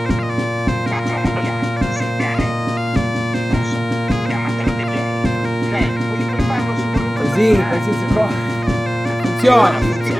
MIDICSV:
0, 0, Header, 1, 3, 480
1, 0, Start_track
1, 0, Key_signature, -2, "major"
1, 0, Tempo, 380952
1, 848, Time_signature, 6, 3, 24, 8
1, 12834, End_track
2, 0, Start_track
2, 0, Title_t, "Bagpipes"
2, 0, Program_c, 0, 109
2, 0, Note_on_c, 0, 46, 89
2, 0, Note_on_c, 0, 58, 89
2, 0, Note_on_c, 0, 65, 89
2, 68, Note_on_c, 0, 72, 87
2, 123, Note_off_c, 0, 72, 0
2, 123, Note_on_c, 0, 70, 87
2, 238, Note_on_c, 0, 77, 78
2, 239, Note_off_c, 0, 70, 0
2, 284, Note_off_c, 0, 77, 0
2, 285, Note_on_c, 0, 75, 78
2, 375, Note_off_c, 0, 75, 0
2, 375, Note_on_c, 0, 74, 98
2, 861, Note_off_c, 0, 74, 0
2, 861, Note_on_c, 0, 72, 102
2, 1082, Note_off_c, 0, 72, 0
2, 1082, Note_on_c, 0, 70, 90
2, 1173, Note_off_c, 0, 70, 0
2, 1173, Note_on_c, 0, 68, 74
2, 1256, Note_off_c, 0, 68, 0
2, 1256, Note_on_c, 0, 70, 96
2, 1477, Note_off_c, 0, 70, 0
2, 1477, Note_on_c, 0, 72, 70
2, 1569, Note_off_c, 0, 72, 0
2, 1569, Note_on_c, 0, 70, 92
2, 2224, Note_off_c, 0, 70, 0
2, 2224, Note_on_c, 0, 74, 75
2, 2287, Note_off_c, 0, 74, 0
2, 2287, Note_on_c, 0, 72, 106
2, 2475, Note_off_c, 0, 72, 0
2, 2475, Note_on_c, 0, 74, 89
2, 2521, Note_off_c, 0, 74, 0
2, 2521, Note_on_c, 0, 72, 89
2, 2770, Note_off_c, 0, 72, 0
2, 2770, Note_on_c, 0, 74, 100
2, 2953, Note_on_c, 0, 77, 104
2, 2954, Note_off_c, 0, 74, 0
2, 3003, Note_off_c, 0, 77, 0
2, 3003, Note_on_c, 0, 75, 104
2, 3490, Note_off_c, 0, 75, 0
2, 3490, Note_on_c, 0, 77, 105
2, 3727, Note_off_c, 0, 77, 0
2, 3727, Note_on_c, 0, 74, 106
2, 4209, Note_off_c, 0, 74, 0
2, 4209, Note_on_c, 0, 72, 102
2, 4452, Note_off_c, 0, 72, 0
2, 4452, Note_on_c, 0, 70, 96
2, 5141, Note_off_c, 0, 70, 0
2, 5141, Note_on_c, 0, 72, 96
2, 5183, Note_off_c, 0, 72, 0
2, 5183, Note_on_c, 0, 68, 96
2, 5364, Note_off_c, 0, 68, 0
2, 5364, Note_on_c, 0, 72, 82
2, 5415, Note_off_c, 0, 72, 0
2, 5415, Note_on_c, 0, 70, 82
2, 5842, Note_off_c, 0, 70, 0
2, 5842, Note_on_c, 0, 72, 88
2, 5895, Note_off_c, 0, 72, 0
2, 5895, Note_on_c, 0, 70, 88
2, 6092, Note_off_c, 0, 70, 0
2, 6092, Note_on_c, 0, 77, 100
2, 6147, Note_off_c, 0, 77, 0
2, 6147, Note_on_c, 0, 74, 100
2, 6622, Note_off_c, 0, 74, 0
2, 6622, Note_on_c, 0, 72, 97
2, 6867, Note_off_c, 0, 72, 0
2, 6867, Note_on_c, 0, 70, 89
2, 7300, Note_off_c, 0, 70, 0
2, 7300, Note_on_c, 0, 72, 82
2, 7350, Note_off_c, 0, 72, 0
2, 7350, Note_on_c, 0, 70, 82
2, 7418, Note_off_c, 0, 70, 0
2, 7418, Note_on_c, 0, 72, 81
2, 7512, Note_off_c, 0, 72, 0
2, 7512, Note_on_c, 0, 70, 89
2, 7926, Note_off_c, 0, 70, 0
2, 7926, Note_on_c, 0, 72, 70
2, 7972, Note_off_c, 0, 72, 0
2, 7972, Note_on_c, 0, 70, 70
2, 8054, Note_off_c, 0, 70, 0
2, 8054, Note_on_c, 0, 68, 86
2, 8299, Note_off_c, 0, 68, 0
2, 8299, Note_on_c, 0, 70, 81
2, 8743, Note_on_c, 0, 72, 93
2, 8744, Note_off_c, 0, 70, 0
2, 8786, Note_off_c, 0, 72, 0
2, 8786, Note_on_c, 0, 70, 93
2, 9025, Note_off_c, 0, 70, 0
2, 9025, Note_on_c, 0, 74, 101
2, 9267, Note_off_c, 0, 74, 0
2, 9267, Note_on_c, 0, 72, 87
2, 9518, Note_off_c, 0, 72, 0
2, 9518, Note_on_c, 0, 70, 83
2, 10870, Note_off_c, 0, 70, 0
2, 10870, Note_on_c, 0, 75, 76
2, 10927, Note_off_c, 0, 75, 0
2, 10927, Note_on_c, 0, 74, 106
2, 11168, Note_off_c, 0, 74, 0
2, 11168, Note_on_c, 0, 72, 88
2, 11407, Note_off_c, 0, 72, 0
2, 11407, Note_on_c, 0, 74, 88
2, 11589, Note_off_c, 0, 74, 0
2, 11589, Note_on_c, 0, 77, 100
2, 11641, Note_off_c, 0, 77, 0
2, 11641, Note_on_c, 0, 74, 100
2, 11837, Note_off_c, 0, 74, 0
2, 11837, Note_on_c, 0, 77, 105
2, 11885, Note_off_c, 0, 77, 0
2, 11885, Note_on_c, 0, 75, 105
2, 12126, Note_off_c, 0, 75, 0
2, 12126, Note_on_c, 0, 74, 95
2, 12373, Note_off_c, 0, 74, 0
2, 12373, Note_on_c, 0, 72, 98
2, 12508, Note_off_c, 0, 72, 0
2, 12508, Note_on_c, 0, 74, 61
2, 12551, Note_off_c, 0, 74, 0
2, 12551, Note_on_c, 0, 72, 61
2, 12604, Note_off_c, 0, 72, 0
2, 12604, Note_on_c, 0, 70, 84
2, 12728, Note_off_c, 0, 70, 0
2, 12728, Note_on_c, 0, 77, 70
2, 12784, Note_off_c, 0, 77, 0
2, 12784, Note_on_c, 0, 75, 70
2, 12834, Note_off_c, 0, 46, 0
2, 12834, Note_off_c, 0, 58, 0
2, 12834, Note_off_c, 0, 65, 0
2, 12834, Note_off_c, 0, 75, 0
2, 12834, End_track
3, 0, Start_track
3, 0, Title_t, "Drums"
3, 116, Note_on_c, 9, 35, 52
3, 116, Note_on_c, 9, 38, 93
3, 242, Note_off_c, 9, 35, 0
3, 242, Note_off_c, 9, 38, 0
3, 359, Note_on_c, 9, 38, 31
3, 478, Note_off_c, 9, 38, 0
3, 478, Note_on_c, 9, 38, 84
3, 604, Note_off_c, 9, 38, 0
3, 726, Note_on_c, 9, 38, 30
3, 846, Note_off_c, 9, 38, 0
3, 846, Note_on_c, 9, 35, 56
3, 846, Note_on_c, 9, 38, 92
3, 972, Note_off_c, 9, 35, 0
3, 972, Note_off_c, 9, 38, 0
3, 1086, Note_on_c, 9, 38, 82
3, 1209, Note_off_c, 9, 38, 0
3, 1209, Note_on_c, 9, 38, 30
3, 1326, Note_off_c, 9, 38, 0
3, 1326, Note_on_c, 9, 38, 71
3, 1451, Note_off_c, 9, 38, 0
3, 1451, Note_on_c, 9, 38, 28
3, 1568, Note_off_c, 9, 38, 0
3, 1568, Note_on_c, 9, 35, 55
3, 1568, Note_on_c, 9, 38, 95
3, 1694, Note_off_c, 9, 35, 0
3, 1694, Note_off_c, 9, 38, 0
3, 1807, Note_on_c, 9, 38, 81
3, 1933, Note_off_c, 9, 38, 0
3, 2046, Note_on_c, 9, 38, 79
3, 2172, Note_off_c, 9, 38, 0
3, 2284, Note_on_c, 9, 35, 51
3, 2284, Note_on_c, 9, 38, 85
3, 2410, Note_off_c, 9, 35, 0
3, 2410, Note_off_c, 9, 38, 0
3, 2527, Note_on_c, 9, 38, 74
3, 2653, Note_off_c, 9, 38, 0
3, 2767, Note_on_c, 9, 38, 78
3, 2893, Note_off_c, 9, 38, 0
3, 3006, Note_on_c, 9, 35, 53
3, 3006, Note_on_c, 9, 38, 101
3, 3132, Note_off_c, 9, 35, 0
3, 3132, Note_off_c, 9, 38, 0
3, 3249, Note_on_c, 9, 38, 29
3, 3365, Note_off_c, 9, 38, 0
3, 3365, Note_on_c, 9, 38, 78
3, 3491, Note_off_c, 9, 38, 0
3, 3608, Note_on_c, 9, 38, 30
3, 3728, Note_off_c, 9, 38, 0
3, 3728, Note_on_c, 9, 35, 58
3, 3728, Note_on_c, 9, 38, 97
3, 3854, Note_off_c, 9, 35, 0
3, 3854, Note_off_c, 9, 38, 0
3, 3966, Note_on_c, 9, 38, 75
3, 4088, Note_off_c, 9, 38, 0
3, 4088, Note_on_c, 9, 38, 30
3, 4208, Note_off_c, 9, 38, 0
3, 4208, Note_on_c, 9, 38, 71
3, 4328, Note_off_c, 9, 38, 0
3, 4328, Note_on_c, 9, 38, 27
3, 4443, Note_off_c, 9, 38, 0
3, 4443, Note_on_c, 9, 35, 58
3, 4443, Note_on_c, 9, 38, 88
3, 4569, Note_off_c, 9, 35, 0
3, 4569, Note_off_c, 9, 38, 0
3, 4682, Note_on_c, 9, 38, 80
3, 4808, Note_off_c, 9, 38, 0
3, 4921, Note_on_c, 9, 38, 79
3, 5047, Note_off_c, 9, 38, 0
3, 5160, Note_on_c, 9, 35, 55
3, 5160, Note_on_c, 9, 38, 86
3, 5286, Note_off_c, 9, 35, 0
3, 5286, Note_off_c, 9, 38, 0
3, 5401, Note_on_c, 9, 38, 71
3, 5527, Note_off_c, 9, 38, 0
3, 5639, Note_on_c, 9, 38, 69
3, 5765, Note_off_c, 9, 38, 0
3, 5879, Note_on_c, 9, 35, 54
3, 5879, Note_on_c, 9, 38, 96
3, 6005, Note_off_c, 9, 35, 0
3, 6005, Note_off_c, 9, 38, 0
3, 6117, Note_on_c, 9, 38, 28
3, 6243, Note_off_c, 9, 38, 0
3, 6243, Note_on_c, 9, 38, 73
3, 6369, Note_off_c, 9, 38, 0
3, 6488, Note_on_c, 9, 38, 28
3, 6600, Note_off_c, 9, 38, 0
3, 6600, Note_on_c, 9, 35, 53
3, 6600, Note_on_c, 9, 38, 88
3, 6726, Note_off_c, 9, 35, 0
3, 6726, Note_off_c, 9, 38, 0
3, 6843, Note_on_c, 9, 38, 68
3, 6961, Note_off_c, 9, 38, 0
3, 6961, Note_on_c, 9, 38, 28
3, 7078, Note_off_c, 9, 38, 0
3, 7078, Note_on_c, 9, 38, 74
3, 7200, Note_off_c, 9, 38, 0
3, 7200, Note_on_c, 9, 38, 28
3, 7318, Note_off_c, 9, 38, 0
3, 7318, Note_on_c, 9, 35, 55
3, 7318, Note_on_c, 9, 38, 97
3, 7444, Note_off_c, 9, 35, 0
3, 7444, Note_off_c, 9, 38, 0
3, 7558, Note_on_c, 9, 38, 80
3, 7684, Note_off_c, 9, 38, 0
3, 7802, Note_on_c, 9, 38, 77
3, 7928, Note_off_c, 9, 38, 0
3, 8048, Note_on_c, 9, 35, 59
3, 8048, Note_on_c, 9, 38, 85
3, 8174, Note_off_c, 9, 35, 0
3, 8174, Note_off_c, 9, 38, 0
3, 8288, Note_on_c, 9, 38, 82
3, 8414, Note_off_c, 9, 38, 0
3, 8415, Note_on_c, 9, 38, 27
3, 8536, Note_off_c, 9, 38, 0
3, 8536, Note_on_c, 9, 38, 72
3, 8662, Note_off_c, 9, 38, 0
3, 8768, Note_on_c, 9, 35, 57
3, 8768, Note_on_c, 9, 38, 99
3, 8894, Note_off_c, 9, 35, 0
3, 8894, Note_off_c, 9, 38, 0
3, 9010, Note_on_c, 9, 38, 34
3, 9124, Note_off_c, 9, 38, 0
3, 9124, Note_on_c, 9, 38, 85
3, 9250, Note_off_c, 9, 38, 0
3, 9367, Note_on_c, 9, 38, 32
3, 9482, Note_off_c, 9, 38, 0
3, 9482, Note_on_c, 9, 35, 59
3, 9482, Note_on_c, 9, 38, 87
3, 9608, Note_off_c, 9, 35, 0
3, 9608, Note_off_c, 9, 38, 0
3, 9724, Note_on_c, 9, 38, 77
3, 9848, Note_off_c, 9, 38, 0
3, 9848, Note_on_c, 9, 38, 31
3, 9972, Note_off_c, 9, 38, 0
3, 9972, Note_on_c, 9, 38, 78
3, 10092, Note_off_c, 9, 38, 0
3, 10092, Note_on_c, 9, 38, 25
3, 10210, Note_off_c, 9, 38, 0
3, 10210, Note_on_c, 9, 35, 57
3, 10210, Note_on_c, 9, 38, 106
3, 10336, Note_off_c, 9, 35, 0
3, 10336, Note_off_c, 9, 38, 0
3, 10451, Note_on_c, 9, 38, 86
3, 10577, Note_off_c, 9, 38, 0
3, 10690, Note_on_c, 9, 38, 77
3, 10816, Note_off_c, 9, 38, 0
3, 10932, Note_on_c, 9, 35, 56
3, 10932, Note_on_c, 9, 38, 96
3, 11058, Note_off_c, 9, 35, 0
3, 11058, Note_off_c, 9, 38, 0
3, 11411, Note_on_c, 9, 38, 64
3, 11537, Note_off_c, 9, 38, 0
3, 11647, Note_on_c, 9, 38, 88
3, 11773, Note_off_c, 9, 38, 0
3, 11886, Note_on_c, 9, 38, 80
3, 12012, Note_off_c, 9, 38, 0
3, 12129, Note_on_c, 9, 38, 76
3, 12244, Note_off_c, 9, 38, 0
3, 12244, Note_on_c, 9, 38, 28
3, 12365, Note_off_c, 9, 38, 0
3, 12365, Note_on_c, 9, 35, 55
3, 12365, Note_on_c, 9, 38, 82
3, 12491, Note_off_c, 9, 35, 0
3, 12491, Note_off_c, 9, 38, 0
3, 12601, Note_on_c, 9, 38, 26
3, 12721, Note_off_c, 9, 38, 0
3, 12721, Note_on_c, 9, 38, 73
3, 12834, Note_off_c, 9, 38, 0
3, 12834, End_track
0, 0, End_of_file